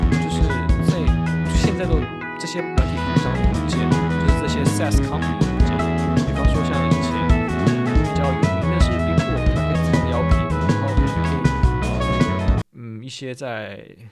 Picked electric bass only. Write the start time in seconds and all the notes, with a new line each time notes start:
Already playing: E2
0.12 E2
0.31 E2
0.41 E2
0.79 E2
0.97 E2
1.07 E2
1.45 E2
1.64 E2
1.83 B1
1.93 E2
2.78 E2
3.07 E2
3.25 B1
3.54 D#2
3.73 E2
4.01 E2
4.19 E2
4.47 D#2
4.65 G#2
4.94 C#3
5.13 E2
5.41 B1
5.59 E2
5.79 E2
6.08 E2
6.27 C#2
6.55 E2
6.73 E2
7.02 E2
7.21 E2
7.50 E2
7.67 B2
7.96 D#3
8.15 E2
8.43 F#2
8.63 E2
8.81 E2
9.10 E2
9.29 B1
9.56 D#2
9.74 E2
10.02 E2
10.21 E2
10.50 D#2
10.68 G#2
10.97 C#3
11.16 E2
11.44 C2
11.63 B1
11.81 B1
12.10 B1
12.28 F#2
12.56 A1